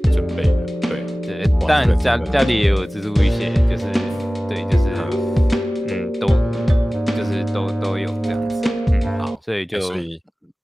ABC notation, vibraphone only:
X:1
M:4/4
L:1/8
Q:"Swing 16ths" 1/4=77
K:Bb
V:1 name="Vibraphone"
[F,EGAd] [F,EGAd]3 z4 | [B,Gcd]3 z2 [B,Gcd]2 z | [B,_Acd]3 z2 [B,Acf]2 z |]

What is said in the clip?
准备的，对啊，对，当然家家里也有资助一些，就是对，就是嗯，嗯，都就是都都有这样子，嗯，好，所以就所以